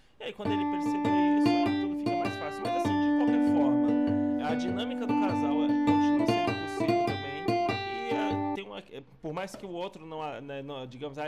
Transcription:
0.45 G2 D4
0.86 D4
1.05 G2 D4
1.46 F4
1.65 G2 G4
2.06 F4
2.25 G2 G4
2.65 F4
2.85 G2 D4
3.27 B3
3.47 G2
3.88 B3
4.07 G2
4.49 B3
4.68 G2
5.09 D4
5.29 G2 D4
5.69 D4
5.87 G2 D4
6.19 E4
6.28 F4
6.47 G2 G4
6.80 E4
6.88 F4
7.07 G2 G4
7.48 F4
7.69 G2 G4
8.11 D4
8.30 G2

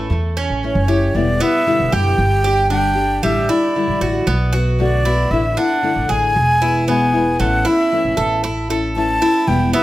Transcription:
Already playing: A3
0.10 E2, muted nylon-string guitar stroke
0.37 C#4
0.50 A1
0.63 E3 A3 C#4 E4 C#5
0.75 F#1
0.88 A3 C#4 E4 G4
1.15 E1 B2 D3 G3 B3 E4 D5
1.40 G3 B3 E4 E5
1.66 B2 D3 G3 B3 E4
1.80 E1
1.92 F#1 G4 G5
2.18 G1, muted nylon-string guitar stroke
2.44 G3 D4 G4
2.70 D3 G3 D4 G4 G5
2.96 G3 D4 G4
3.23 A1 D3 G3 D4 E4 E5
3.49 G3 D4 E4 D5
3.76 D3 G3 D4 E4
3.88 A1
4.01 A1 F#4
4.27 B1 B3, muted nylon-string guitar stroke
4.53 A3 B3 F#4
4.80 B2 D3 A3 B3 F#4 D5
5.05 A3 B3 E4 F#4
5.31 A1 D3 A3 D4 E4 E5
5.57 A3 D4 E4 F#5
5.83 D3 A3 D4 E4
5.96 A1
6.09 A1 G#4 G#5
6.36 E1, muted nylon-string guitar stroke
6.62 G#3 B3 E4
6.88 B2 E3 G#3 B3 E4 G#5
7.14 G#3 B3 E4
7.40 A1 E3 A3 C#4 E4 F#5
7.65 A3 C#4 E4 E5
7.92 E3 A3 C#4 E4
8.05 A1
8.17 A1 A4
8.44 E4, muted nylon-string guitar stroke
8.70 A3 C#4 E4 A4
8.96 E3 A3 C#4 E4 A5
9.22 A3 C#4 E4
9.47 E1 B2 E3 G3 B3 E4 G5
9.73 G3 B3 E4 E5

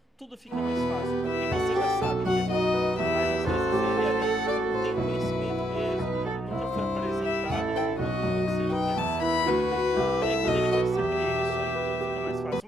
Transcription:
0.51 E2 B3 E4 B4
0.77 B2
1.02 G4
1.26 E4 B4 E5
1.51 A1 F#4 A4 F#5
1.76 F#4 G4 C5 G5
2.00 B1 F#4 A4 A5
2.26 F#2 F#4 F#5
2.49 D#4 F#4 D#5
2.74 B4
2.98 E2 E4 G4 E5
3.23 E4 B4
3.46 A1 F#4 A4 C5
3.72 A2 G4
3.97 F#4 A4
4.21 A4 C5 F#5
4.46 F#4 D5
4.71 A2 C5
4.96 B1 E4 F#4 B4
5.23 F#2
5.49 E4 F#4
5.74 F#4 E5
6.00 B1 D#4 B4
6.25 F#4 A4 D#5
6.51 C2 E4 C5
6.75 G2 E4
7.00 E4 G4
7.25 E5
7.50 A1 A4 F#5
7.75 E4 C5 G5
7.99 B1 F#4 D#5
8.23 F#2
8.47 D#4 F#4
8.71 D#4 B4 G5
8.96 E2 E4 A5
9.21 E4 B4 B5
9.46 D2 F#4 B4
9.72 F#4 B4
9.95 C2 E4 G4
10.22 E4 A4 C5 E5
10.46 B1 F#4 D#5
10.72 F#4 B4 D#5
10.97 E2 G4 E5
11.24 B2
11.50 G4
11.75 B4
12.01 G4
12.27 B2
12.52 E2 G3 B4

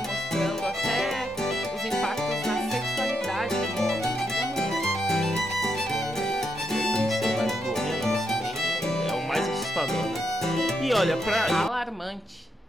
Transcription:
0.04 C3 E5
0.31 E3 G3 C4 E4 D5
0.46 C4 E4
0.58 G2 G5
0.74 E5
0.83 D3 G3 B3 G4
0.99 B3 G4 D5
1.10 G2 B4
1.24 C5
1.36 D3 G3 B3 G4 D5
1.51 B3 G4 E5
1.63 D3 D5
1.77 E5
1.90 D3 G3 B3 G4 F#5
2.04 B3 G4 G5
2.16 D3 D5
2.31 E5
2.42 D3 A3 D4 F#4 F#5
2.57 D4 F#4 G5
2.69 B2 A5
2.83 E5
2.97 A2
3.09 D5
3.21 G2 B4
3.36 C5
3.49 D3 G3 B3 G4 D5
3.63 B3 G4 E5
3.75 A2 D5
3.89 E5
4.01 B2 F#5
4.17 G5
4.29 C3 E5
4.43 F#5
4.55 E3 G3 C4 E4 G5
4.70 C4 E4 B5
4.81 G2 C6
4.96 G5
5.09 E3 G3 C4 E4
5.23 A5
5.34 G2 B5
5.48 B5
5.62 D3 G3 B3 G4
5.76 B3 G4 A5
5.88 D3 G5
6.02 F#5
6.14 D3 G3 B3 G4 G5
6.30 B3 G4
6.41 D3 F#5
6.57 A5
6.69 D3 A3 D4 F#4 A5
6.84 D4 F#4
6.95 A2
7.10 E5
7.22 D3 A3 D4 F#4 E5
7.35 D4 F#4 D5
7.48 G2 B4
7.63 C5
7.75 D3 G3 B3 G4 D5
7.90 B3 G4 E5
8.02 A2 D5
8.15 A5
8.28 B2 G5
8.43 F#5
8.55 C3 E5
8.82 E3 G3 C4 E4 D5
9.09 G2 G5
9.35 D3 G3 B3 G4
9.62 C3 E5
9.88 E3 G3 C4 E4 G5
10.03 C4 E4
10.15 G2 F#5
10.41 E3 G3 C4 E4
10.56 C4 E4 E5
10.69 C3 D5
10.95 E3 G3 C4 E4 C5
11.09 C4 E4
11.22 G2 E5
11.47 E3 G3 C4 E4 G5
11.63 C4 E4

